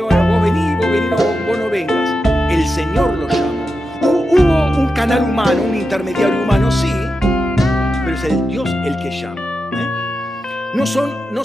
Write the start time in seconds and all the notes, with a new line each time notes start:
Already playing: E4 G4 C5 D5 E5
0.10 F2 F3 A4 C5 E5 A5, kick, closed hi-hat
0.46 closed hi-hat
0.81 C4 F4 A4 C5, closed hi-hat
1.12 E5
1.17 F4 A4 C5 F5, snare, closed hi-hat
1.53 closed hi-hat
1.89 C4 F4 A4, closed hi-hat
2.24 D2 D3 A4 E5, kick, closed hi-hat
2.61 closed hi-hat
2.95 D4 F4 F5, kick, closed hi-hat
3.30 D4 F4 A4 F5, snare, closed hi-hat
3.67 closed hi-hat
4.01 D4 E4 F4 C5 E5, closed hi-hat
4.05 A#4
4.37 D2 D3 G4, kick, closed hi-hat
4.73 closed hi-hat
5.08 A#3 C4 D4 F5, closed hi-hat
5.44 A#3 C4 D4 F4 C5, snare, closed hi-hat
5.80 closed hi-hat
6.15 A#3 C4 D4 F4, closed hi-hat
6.51 C2 C3 E4, kick, closed hi-hat
6.86 closed hi-hat
7.22 G3 C4 F4, kick, closed hi-hat
7.57 C2 C3 G4, snare, closed hi-hat
7.93 closed hi-hat
8.08 F4
8.29 G3 C4 E4, closed hi-hat
8.64 F2 F5
9.37 D5
9.72 A#2 C#5
10.44 C5
10.79 A2 C5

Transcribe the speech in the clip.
bueno, vos vení, vos vení, no, vos, no vengas. El Señor lo llamó. Hubo un canal humano, un intermediario humano, sí, pero es el Dios el que llama. ¿eh? No son, no